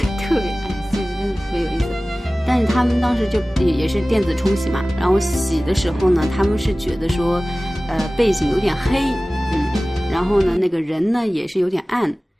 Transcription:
0.03 G1 F3 G3 A#3 D4 G4 G5, kick, floor tom, crash
0.69 G1, floor tom
0.93 G5, snare
1.36 G5, floor tom
1.80 C4 F4 G4 A#4 F5, kick, floor tom
2.24 D2 E5
2.68 F4 G4 A#4 D5, snare
2.90 floor tom
3.13 A#1
3.34 floor tom
3.56 C2 C3 E4 C5, kick, floor tom
4.22 C2, floor tom
4.45 E4, snare
4.89 floor tom
5.11 F4
5.33 A#3 C4 E4 G4, floor tom
5.56 D4
5.77 C2, kick
5.99 floor tom
6.21 C4 E4 G4, snare
6.43 floor tom
6.65 E1, kick
6.88 floor tom
7.09 F1 C3 F3 C4 F4 G5, kick, floor tom
7.75 F1, floor tom
7.98 G5, snare
8.41 floor tom
8.85 F4 G4 A4 A5, kick, floor tom
9.29 C2 A5
9.52 floor tom
9.74 F4 G4 A4 G5, snare
9.96 floor tom
10.17 E1 F5
10.40 floor tom

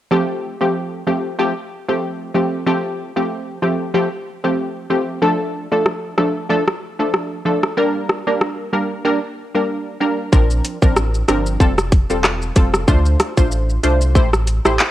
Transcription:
0.11 F3 A3 C4 G4
0.61 F3 A3 C4 G4
1.07 F3 A3 C4 G4
1.39 F3 A3 C4 G4
1.88 F3 A3 C4 G4
2.34 F3 A3 C4 G4
2.66 F3 A3 C4 G4
3.16 F3 A3 C4 G4
3.62 F3 A3 C4 G4
3.94 F3 A3 C4 G4
4.44 F3 A3 C4 G4
4.90 F3 A3 C4 G4
5.22 F3 A3 D4 A4
5.72 F3 A3 D4 A4
5.86 cross-stick
6.18 F3 A3 D4 A4, cross-stick
6.49 F3 A3 D4 A4
6.68 cross-stick
6.99 F3 A3 D4 A4
7.14 cross-stick
7.45 F3 A3 D4 A4
7.63 cross-stick
7.77 G3 A#3 D4 A#4
8.09 cross-stick
8.27 G3 A#3 D4 A#4
8.41 cross-stick
8.73 G3 A#3 D4 A#4
9.05 G3 A#3 D4 A#4
9.55 G3 A#3 D4 A#4
10.00 G3 A#3 D4 A#4
10.32 A#1 F3 C4 D4 A#4, kick, shaker
10.50 shaker
10.65 closed hi-hat, shaker
10.82 A1 F3 C4 D4 A#4, kick, shaker
10.96 cross-stick, shaker
11.14 shaker
11.28 G1 F3 C4 D4 A#4, cross-stick, closed hi-hat, shaker
11.46 shaker
11.60 F1 G3 C4 F4 A4, kick, shaker
11.78 cross-stick, shaker
11.92 kick, closed hi-hat, shaker
12.10 E1 G3 C4 F4 A4, shaker
12.24 cross-stick, clap, shaker
12.42 shaker
12.56 F1 G3 C4 F4 A4, kick, closed hi-hat, shaker
12.74 cross-stick, shaker
12.88 D2 A3 D4 F4 C5, kick, shaker
13.06 shaker
13.20 cross-stick, closed hi-hat, shaker
13.37 A1 A3 D4 F4 C5, kick, shaker
13.52 shaker
13.70 shaker
13.83 C2 A3 D4 F4 C5, closed hi-hat, shaker
14.01 shaker
14.15 A1 A3 E4 G4 C5, kick, shaker
14.33 cross-stick, shaker
14.47 closed hi-hat, shaker
14.65 A1 A3 E4 G4 C5, cross-stick, shaker
14.79 clap, shaker

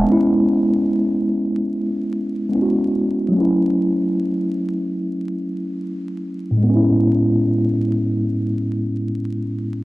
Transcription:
0.00 G#3 B3
0.08 C#4
0.12 E4
2.49 G#3 B3
2.54 C#4 E4
2.62 F#4
3.28 F#3 A3
3.36 C#4 E4
6.51 A2
6.57 G#3
6.63 B3
6.69 C#4
6.75 E4

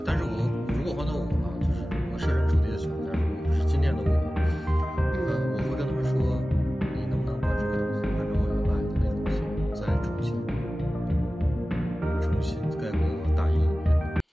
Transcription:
0.08 A#1 D3 F3 A#3 D4 F4 A#4, kick, closed hi-hat, crash
0.23 F3
0.39 A#2 D3, closed hi-hat
0.54 A#3
0.69 A#1 D3, snare, closed hi-hat
0.85 F4
1.00 A#1 D3, closed hi-hat
1.15 A#1 D5
1.30 A#1 D3, kick, closed hi-hat
1.46 F3
1.61 A#1 D3, kick, closed hi-hat
1.76 A#3
1.92 A#1 D3, snare, clap, closed hi-hat
2.07 F4
2.22 D#2 D#3 A#3 D#4 G4 A#4, open hi-hat
2.38 D#5
2.53 D#3, kick, closed hi-hat
2.68 G3
2.84 D#3, closed hi-hat
2.99 A#3
3.14 D#2 D#3, snare, closed hi-hat
3.29 G4
3.45 D#2 D#3, closed hi-hat
3.60 D#2 D#5
3.75 D#2 D#3, closed hi-hat
3.91 G3
4.06 D#2 D#3 D#5, kick, closed hi-hat
4.21 A#3
4.37 D#2 D#3 G5, snare, clap, closed hi-hat
4.52 G4
4.67 D#2 D#3 C6, open hi-hat
4.82 D#5
4.98 C2 C3 D#3 G3 D#4 G4 C5, kick, closed hi-hat
5.13 G3
5.28 C3 D#3, closed hi-hat
5.44 C4
5.59 C2 D#3, snare, closed hi-hat
5.74 G4
5.90 C2 D#3, closed hi-hat
6.05 C2 D#5
6.20 C2 D#3, kick, closed hi-hat
6.36 G3
6.51 C2 D#3, kick, closed hi-hat
6.66 C4
6.81 C2 D#3, snare, clap, closed hi-hat
6.97 G4
7.12 C2 D#3, open hi-hat
7.28 D#5
7.43 G#1 D#3 G#3 C4 D#4 G#4 C5, kick, closed hi-hat
7.58 G#3
7.73 G#2 D#3, closed hi-hat
7.89 C4
8.04 G#1 D#3, snare, closed hi-hat
8.19 G#4
8.34 G#1 D#3, kick, closed hi-hat
8.50 G#1 D#5
8.65 G#1 D#3, kick, closed hi-hat
8.81 G#3
8.96 G#1 D#3, kick, closed hi-hat
9.11 C4
9.26 G#1 D#3, snare, clap, closed hi-hat
9.42 G#4
9.57 G#1 D#3, open hi-hat
9.72 D#5
9.88 A#1 D3 F3 A#3 D4 F4 A#4, kick, closed hi-hat
10.03 F3
10.18 A#2 D3, closed hi-hat
10.34 A#3
10.49 A#1 D3, snare, closed hi-hat
10.64 F4
10.79 A#1 D3, closed hi-hat
10.95 A#1 D5
11.10 A#1 D3, kick, closed hi-hat
11.25 F3
11.41 A#1 D3, kick, closed hi-hat
11.56 A#3
11.71 A#1 D3, snare, clap, closed hi-hat
11.87 F4
12.02 D#2 D#3 D#4 G4 A#4, open hi-hat
12.17 D#5
12.33 D#3, kick, closed hi-hat
12.48 G3
12.63 D#3, closed hi-hat
12.79 A#3
12.94 D#2 D#3, snare, closed hi-hat
13.09 G4
13.24 D#2 D#3, closed hi-hat
13.40 D#2 D#5
13.55 D#2 D#3, closed hi-hat
13.70 G3
13.86 D#2 D#3 D#5, kick, closed hi-hat
14.01 A#3 G5
14.16 D#2 D#3 G5, snare, clap, closed hi-hat

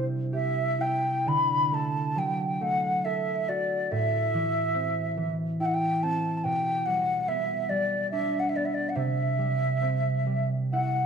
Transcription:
Already playing: C3 G3 D4 E4
0.33 G4 E5
0.79 E4 G5
1.26 D3 B5
1.72 A3 A5
2.16 F#3 G5
2.61 A3 F#5
3.05 A4 E5
3.49 F#4 D5
3.91 A2 E5
4.34 E3
4.74 C4
5.17 E3
5.60 E4 G5
5.65 F#5
5.74 G5
6.03 C4 A5
6.37 A5
6.44 B2 G5
6.86 G3 F#5
7.28 B3 E5
7.69 G3 D5
8.11 D4 E5
8.40 F#5
8.49 E5
8.55 B3 D5
8.65 E5
8.74 D5
8.89 F#5
8.96 C3 E5
9.39 G3
9.82 C4
10.26 G3
10.73 E4 F#5

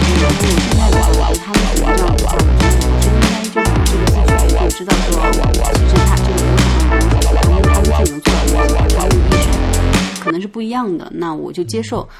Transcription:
Already playing: D2, noise sweep
0.02 snare
0.09 closed hi-hat
0.16 D4 A4 D5, snare
0.30 snare, closed hi-hat
0.40 kick, snare, shaker
0.51 open hi-hat, shaker
0.58 snare
0.72 A1, kick, closed hi-hat, crash
0.92 A1 A3 E4 A4, kick, closed hi-hat
1.03 shaker
1.14 closed hi-hat
1.35 closed hi-hat, shaker
1.55 E1, snare, clap, closed hi-hat
1.76 closed hi-hat, shaker
1.87 A3 E4 A4
1.98 closed hi-hat
2.08 kick
2.18 open hi-hat
2.29 shaker
2.39 B1, kick, closed hi-hat
2.60 A3 E4 A4, kick, snare, closed hi-hat
2.71 shaker
2.81 closed hi-hat
3.02 closed hi-hat, shaker
3.23 snare, clap, closed hi-hat
3.44 closed hi-hat
3.55 A3 E4 A4
3.65 A1, closed hi-hat
3.76 kick
3.86 open hi-hat, shaker
4.07 A1, kick, closed hi-hat
4.28 A1 A3 E4 A4, kick, closed hi-hat
4.39 shaker
4.49 closed hi-hat
4.70 closed hi-hat, shaker
4.91 E1, snare, clap, closed hi-hat
5.12 closed hi-hat, shaker
5.23 A3 E4 A4
5.33 closed hi-hat
5.44 kick
5.49 D#1
5.54 open hi-hat
5.65 shaker
5.75 B1, kick, closed hi-hat
5.96 A3 E4 A4, kick, snare, closed hi-hat
6.07 shaker
6.17 closed hi-hat
6.38 closed hi-hat, shaker
6.59 B1, snare, clap, closed hi-hat
6.80 closed hi-hat
6.90 A1 A3 E4 A4
7.01 closed hi-hat
7.11 A1, kick
7.22 open hi-hat, shaker
7.43 D2, kick, closed hi-hat
7.64 D2 D4 A4 D5, kick, closed hi-hat
7.74 shaker
7.85 closed hi-hat
8.06 closed hi-hat, shaker
8.27 A1, snare, clap, closed hi-hat
8.48 closed hi-hat, shaker
8.58 D4 A4 D5
8.69 closed hi-hat
8.79 kick
8.85 G#1
8.90 open hi-hat
9.00 shaker
9.11 F1, kick, closed hi-hat
9.32 D4 A4 D5, kick, snare, closed hi-hat
9.42 shaker
9.53 closed hi-hat
9.74 closed hi-hat, shaker
9.95 snare, clap, closed hi-hat
10.16 closed hi-hat
10.26 D4 A4 D5

